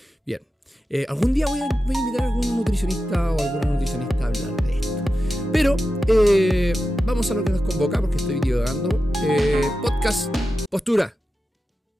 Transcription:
1.23 F3 G#3 F4 C5, kick
1.47 G#5, open hi-hat
1.54 D#4
1.61 G#5
1.71 kick
1.87 G#4
1.95 A#5, open hi-hat
2.19 G#5, kick
2.43 open hi-hat
2.62 C5
2.67 kick
2.91 open hi-hat
3.15 kick
3.39 F5, open hi-hat
3.63 kick
3.87 open hi-hat
4.11 kick
4.35 open hi-hat
4.59 kick
4.83 open hi-hat
5.07 kick
5.31 open hi-hat
5.55 kick
5.79 open hi-hat
6.03 kick
6.27 open hi-hat
6.51 kick
6.75 open hi-hat
6.99 kick
7.23 open hi-hat
7.47 kick
7.71 open hi-hat
7.95 kick
8.19 open hi-hat
8.43 kick
8.55 G4
8.67 open hi-hat
8.91 A#4, kick
9.15 G#5, open hi-hat
9.29 G#5
9.38 kick, snare
9.53 G#3 C4 F4 C5
9.63 A#5, open hi-hat
9.87 G#5, kick
10.01 G#5
10.11 open hi-hat
10.34 kick, snare
10.59 open hi-hat

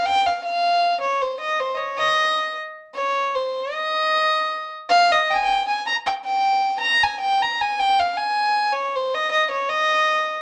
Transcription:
0.06 G5
0.26 F5
0.44 F5
1.01 C#5
1.22 C5
1.40 D#5
1.60 C5
1.75 C#5 D#5
1.98 D#5
2.95 C#5
3.35 C5
3.73 D#5
4.89 F5
5.12 D#5
5.31 G5 G#5
5.44 G5
5.68 G#5
5.87 A#5
6.06 G5
6.25 G5
6.80 A#5
7.04 G#5
7.21 G5
7.42 A#5
7.61 G#5
7.80 G5
8.00 F5
8.18 G#5
8.73 C#5
8.96 C5
9.14 D#5
9.32 D#5
9.51 C#5
9.70 D#5

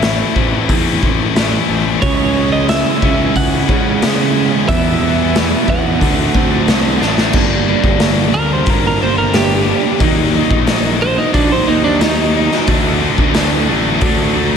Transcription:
Already playing: A1 A2 E3 A3 C4 E4 E5
0.02 snare, open hi-hat
0.35 A1 A2 E3 A3 C4 E4, kick
0.69 E2 E4, kick, open hi-hat
1.03 A1 C4, kick
1.35 A2 E3 A3 C4 E4, snare, open hi-hat
1.69 A1 A3
2.01 C#2 C#3 G#3 C#4 C#5, kick, open hi-hat
2.05 E4
2.36 G#3
2.52 D#5
2.68 E4 E5, snare, open hi-hat
3.02 C#2 C#3 G#3 C#4 E4, kick
3.36 C#2 E4 F#5, kick, open hi-hat
3.69 C#3 C#4, kick
4.01 C#3 G#3 C#4 E4, snare, open hi-hat
4.36 G#3
4.67 E2 B2 E3 G3 B3 E4 E5, kick, open hi-hat
4.72 E3
5.00 E2 G3
5.35 E4, snare, open hi-hat
5.67 E2 B2 E3 G3 B3 E4 F#5, kick
5.71 E2
5.99 D2 D3 F#3 A3 D4, kick, open hi-hat
6.34 D2 C4, kick
6.67 C2 D3, snare, open hi-hat
7.00 A1 D3 F#3 A3 D4, snare
7.18 snare
7.33 G1 G2 D3 G3 A#3 D4, kick, crash
7.67 G2 D3 G3 A#3 D4
7.84 G1 G3 A#3 D4, kick
8.00 G2 D3 G3 A#3 D4, snare, open hi-hat
8.33 D2 G2 D3 G3 A#3 D4 A#4, muted steel-string acoustic guitar stroke
8.49 G3 A#3 D4
8.53 C5
8.66 G1 G2 D3 G3 A#3 D4 A#4, kick, open hi-hat
8.82 G3 A#3 D4
8.87 A#4
9.00 G2 D3 G3 A#3 D4 C5
9.18 A#4
9.34 G2 D3 G3 A#3 D4 G4, snare, open hi-hat
9.50 G3 A#3 D4
9.67 G2 D3 G3 A#3 D4
9.84 G3 A#3 D4
10.00 D#2 D#3 F#3 A#3 D#4, kick, open hi-hat
10.33 D#3 F#3 A#3 D#4
10.50 A#1 F#3 A#3 D#4, kick
10.67 D#3 F#3 A#3 D#4, snare, open hi-hat
11.01 D#3 F#3 A#3 D#4 C5, muted steel-string acoustic guitar stroke
11.17 F#3 A#3 D#4
11.33 A#1 D#3 F#3 A#3 D4 D#4, kick, open hi-hat
11.51 F#3 A#3 D#4 C5
11.66 D#2 D#3 F#3 A#3 D#4
11.84 D4
12.00 D#3 F#3 A#3 D#4, snare, open hi-hat
12.18 F#3 A#3 D#4
12.33 D#3 F#3 A#3 D#4
12.52 F#3 A#3 D#4, snare
12.67 D2 D3 F#3 A3 D4, kick, open hi-hat
13.00 D3 F#3 A3 D4
13.18 D2, kick
13.34 D3 F#3 A3 D4, snare, open hi-hat
13.67 A1 D3 F#3 A3 D4
14.01 D2 D3 F#3 A3 D4, kick, open hi-hat
14.34 D3 F#3 A3 D4

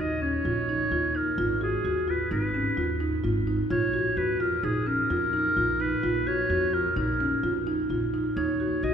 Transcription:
Already playing: D#2
0.00 D#4 D#5
0.22 C#4 C#5
0.45 A#1 F4
0.69 D#4
0.91 D#2 F4
1.15 D#4 A#4
1.38 G#1 F4
1.61 F#4 G#4
1.84 D#2 F#4
2.08 F4 B4
2.31 G#1 D#4 B4
2.54 C#4
2.77 D#2 F4
3.00 D#4
3.24 G#1 F4
3.47 D#4
3.70 A#1 F4 C#5
3.93 F#4
4.17 F2 F#4 B4
4.40 F4 A#4
4.63 A#1 D#4 G#4
4.86 C#4 A#4
5.10 F2 F4
5.33 D#4
5.56 A#1 F4
5.80 D#4 B4
6.03 A#1 F4
6.27 F#4 C#5
6.50 F2 F#4
6.73 F4 A#4
6.96 A#1 D#4 A#4
7.20 C#4
7.43 F2 F4
7.67 D#4
7.89 A#1 F4
8.14 D#4
8.36 D#2 D#4 C#5
8.60 F#4
8.83 A#1 F#4 D#5

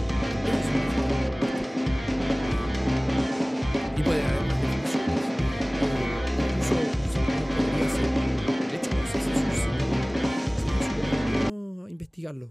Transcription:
Already playing: A#3 C4 E4 G4 C5
0.09 C2 C3, kick, ride
0.22 A#3, snare
0.31 G1, ride
0.44 E3, snare
0.53 snare, ride
0.66 A#2, snare
0.75 snare, ride
0.88 C2 E3, snare
0.97 snare, ride
1.09 C3, snare, ride
1.20 snare
1.32 G1 E3, ride
1.41 F3, snare, ride
1.54 snare
1.64 ride
1.76 snare
1.86 C2 C3 A4, kick, ride
1.98 A#3
2.08 G1, snare, ride
2.20 E3, snare
2.30 snare, ride
2.42 A#2, snare
2.51 kick, ride
2.64 C2 E3
2.74 ride
2.86 C3, snare
2.96 ride
3.08 E3, snare
3.18 F3, snare, open hi-hat
3.30 snare
3.40 snare, ride
3.53 snare
3.62 C2 C3, kick, ride
3.74 A#3, snare, ride
3.84 G1, snare
3.96 E3, kick, ride
4.06 snare, ride
4.19 A#2, snare
4.28 kick, ride
4.41 C2 E3, kick
4.50 ride
4.63 C3, snare
4.72 ride
4.85 E3, snare
4.94 F3, snare, ride
5.07 E2, snare
5.17 snare, ride
5.29 snare
5.39 C2 C3 C5, kick, ride
5.51 A#3
5.60 G1, snare, ride
5.73 E3, snare
5.82 snare, ride
5.95 A#2, snare
6.17 C2 E3
6.27 ride
6.39 C3, snare
6.49 ride
6.62 E3, snare
6.71 F3, snare, open hi-hat
6.83 snare
6.93 kick, ride
7.05 kick
7.15 C2 C3, kick, ride
7.28 A#3, snare
7.37 G1, ride
7.49 E3, snare
7.59 snare, ride
7.72 A#2, snare
7.81 snare, ride
7.93 C2 E3, snare
8.03 snare, ride
8.16 C3, snare, ride
8.26 snare
8.38 G1 E3, ride
8.47 F3, snare, ride
8.60 snare
8.69 ride
8.82 snare
8.91 C2 C3 A#4, kick, ride
9.04 A#3
9.14 G1, snare, ride
9.26 E3, snare
9.36 snare, ride
9.48 A#2, snare
9.57 kick, ride
9.70 C2 E3
9.80 ride
9.92 C3, snare
10.02 ride
10.14 E3, snare
10.23 F3, snare, open hi-hat
10.37 snare
10.46 kick, ride
10.58 kick
10.68 C2 C3, kick, ride
10.80 A#3, snare
10.90 G1, ride
11.03 E3, snare
11.12 snare, ride
11.25 A#2, snare
11.34 snare, ride
11.40 snare, ride
11.46 ride

